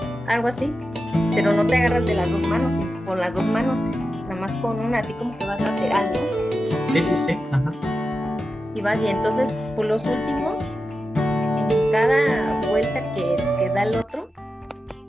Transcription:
steel-string acoustic guitar
Already playing: D5
0.02 B2
0.58 A2
0.95 A5
1.13 E3 A3 C#4 E4
1.32 F#5
1.51 E5
1.69 E2 B4
1.87 A4
2.07 F#4
2.24 E3 A3 C#4 E4
2.44 E4
2.59 C#4 E4
2.81 A2
3.36 E3 A3 C#4 E4
3.93 B2
4.48 C#3
5.03 D3
5.40 A5
5.58 D3 A3 D4 F#4
5.77 F#5
5.93 D4 F#4 E5
6.15 A2 B4
6.32 A4
6.51 F#4
6.70 D3 A3 D4 E4 F#4
6.88 D4
7.06 D4 F#4
7.28 D3
7.82 D3 A3 D4 F#4
8.39 A2
8.93 D3 A3 D4 F#4
9.49 D3
10.04 D3 A3 D4 F#4
10.39 D4 F#4
10.60 A2
11.15 D3 A3 D4 F#4
11.70 D3 A4
12.26 D3 A3 D4 F#4
12.61 D4 F#4 D5
12.83 C#3 E5
13.18 D5
13.38 B2 D5
13.93 A2 E5

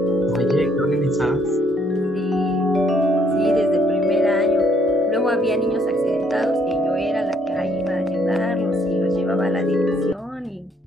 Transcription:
vibraphone
Already playing: F#3 C#4 E4 F#4 A4 B4 C#5
0.08 E4
0.22 F#4
0.36 E4 G#4
0.50 C#4
0.64 D4 A4
0.78 F#4
0.92 E4
1.07 F#4
1.20 E4 F#4
1.35 F#4
1.49 E4
1.63 F#4
1.77 F#3
1.90 G#4
2.04 C#4
2.17 F#4
2.32 C#4 F#5
2.46 G#4
2.60 C#4
2.74 F#4 D5
2.88 D4 E5
3.03 F#4
3.17 E4
3.31 F#4
3.45 E4 D5
3.59 F#4
3.73 E4
3.88 F#4
4.02 E4 C#5
4.17 F#4
4.30 E4
4.44 F#4
4.59 E4 B4
4.73 F#4
4.89 E4
5.03 F#4
5.18 B3 A4
5.34 D#4
5.49 C#4
5.64 D#4
5.79 C#4 B4
5.94 D#4 C#5
6.08 C#4 D#5
6.23 D#4 F#5
6.39 C#4 E5
6.53 D#4 F#5
6.68 C#4 E5
6.83 D#4 D#5
6.98 C#4 D5
7.12 D#4
7.27 C#4
7.42 D#4
7.56 F#3 C#5
7.71 E4
7.85 C#4
8.00 E4
8.14 C#4 B4
8.29 E4
8.43 C#4
8.57 E4
8.72 F#3 A4
8.87 C#4
9.02 E4
9.17 C#4
9.30 E4
9.44 C#4
9.59 E4 G#4
9.73 C#4 B4
9.87 D4 A4
10.02 E4 G#4

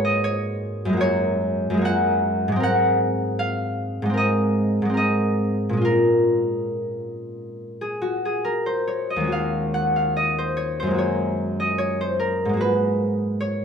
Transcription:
harp
Already playing: G#2 F#3 G#3 A#3 F#4 A#4 B4 C#5
0.05 D#5
0.24 C#5
0.85 F#2 G#3
0.93 A#3
0.97 F#4 C#5
1.70 F#2 G#3
1.77 A#3
1.82 F#4 F#5
2.48 G#2
2.52 G#3
2.56 C4
2.60 A#4 F#5
3.39 F5
4.02 G#2 G#3
4.10 C4
4.14 A#4 D#5
4.82 G#2 G#3
4.90 C4
4.94 A#4 D#5
5.69 A#2 G#3
5.77 C#4
5.81 F4 A#4
7.81 G#4
8.02 F#4
8.25 G#4
8.45 A#4
8.66 C5
8.87 C#5
9.10 D#5
9.16 D#2 G#3
9.24 C#4 F#4
9.32 F5
9.74 F#5
9.96 F5
10.17 D#5
10.38 C5
10.57 C#5
10.80 F#2 C5
10.87 G#3 A#3
10.95 F#4 C#5
11.60 D#5
11.78 C#5
12.01 C5
12.19 A#4
12.45 G#2 G#3
12.53 A#3 F#4
12.61 B4
13.40 C#5

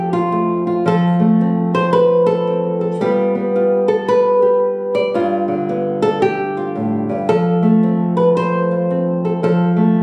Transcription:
nylon-string guitar
Already playing: F2 F3 A3 G4
0.13 F4
0.32 A3
0.67 F4
0.86 F3 A4
1.20 A3
1.41 C4
1.75 C5
1.93 B4
2.26 A4
2.47 C4
2.81 A4
3.01 G3 B3 F4 G4
3.35 B3
3.56 F4
3.88 A4
4.08 B4
4.42 G4
4.95 D5
5.14 G2 F4
5.48 D3
5.69 B3
6.02 A4
6.22 G4
6.57 F4
6.75 A2
7.09 G2
7.29 F3 A4
7.62 A3
7.83 C4
8.17 B4
8.37 C5
8.71 F4
8.91 C4
9.25 A4
9.43 F3 A4
9.76 A3

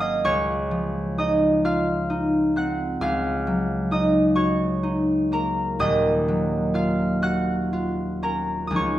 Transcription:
harp
Already playing: G#1 G#2 F#3 A#3 C#4 F#4 F5 F#5 G#5 F6
0.00 D#5 D#6
0.24 C#2 C#5 C#6
0.71 F3
1.18 D#4 D#5 D#6
1.65 F4 F5 F6
2.10 D#4
2.56 C4 F#5 F#6
3.01 C#2 F5 F6
3.47 F#3
3.91 D#4 D#5 D#6
4.36 F#4 C#5 C#6
4.83 D#4
5.32 A#3 A#4 A#5
5.79 D#1 D#2 D#5 D#6
6.28 F#3
6.74 F4 F5 F6
7.22 F#4 F#5 F#6
7.73 F4
8.23 C#4 A#4 A#5
8.67 C#2 D#6
8.72 F3 C#4 D#4
8.76 C#5 C#6

